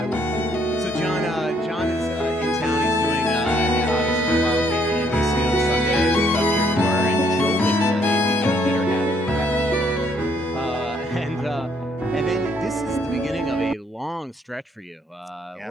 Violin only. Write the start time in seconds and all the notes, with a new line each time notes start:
0.12 F#5
0.54 D#5
1.79 E5
2.42 G#5
2.63 A5
3.26 G#5
3.47 F#5
3.88 D#5
5.11 F#5
5.93 G#5
6.14 C#6
6.35 B5
6.78 A5
7.40 C#6
7.61 B5
7.80 A5
8.02 G#5
8.44 C#5
8.87 B4
9.28 E5
9.73 D5
9.96 C#5
10.18 B4
12.86 E5
13.30 C#5